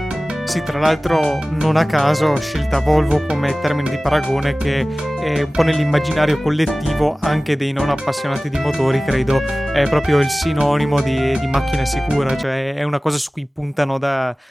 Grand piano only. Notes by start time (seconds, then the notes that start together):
Already playing: F#3 F#4
0.29 B3 B4
0.48 F3 F4
0.67 D4 D5
1.05 F4 F5
1.42 D4 D5
1.80 G3 G4
2.18 E4 E5
2.55 A3 A4
2.92 E3 E4
3.30 A3 A4
3.48 F3 F4
3.68 C4 C5
4.05 F4 F5
4.42 C4 C5
4.80 A3 A4
5.17 F4 F5
5.55 C4 C5
5.92 F3 F4
6.30 B3 B4
6.67 D4 F4 G4
6.85 D4 F4 G4
7.23 D4 F4 G4
7.79 D4 F4 G4
8.17 G4 G5 G6
8.54 E4 E5 E6
8.92 G3 G4 G5
9.29 C#4 C#5 C#6
9.48 G3 G4 G5
9.67 E4 E5 E6
10.04 G4 G5 G6
10.42 E4 E5 E6
10.80 A3 A4 A5
11.17 F4 F5 F6
11.54 C4 C5 C6
11.93 F3 F4 F5
12.29 B3 B4 B5